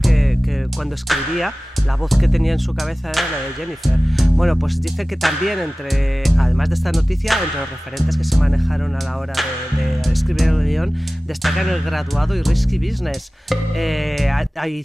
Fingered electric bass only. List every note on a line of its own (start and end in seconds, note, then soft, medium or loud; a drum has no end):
0.05 2.08 B1 loud
2.12 3.80 B1 loud
3.86 4.16 D#2 medium
4.19 6.22 E2 loud
6.26 7.94 E2 loud
8.00 8.30 D#2 medium
8.33 9.66 E2 loud
9.72 10.02 D2 medium
10.06 10.36 D#2 medium
10.40 11.39 E2 loud
11.44 12.08 E2 medium
12.13 12.43 A#1 medium
12.46 13.11 B1 loud
13.17 muted fingered electric bass stroke soft
13.51 14.15 A1 medium
14.20 14.47 A#1 medium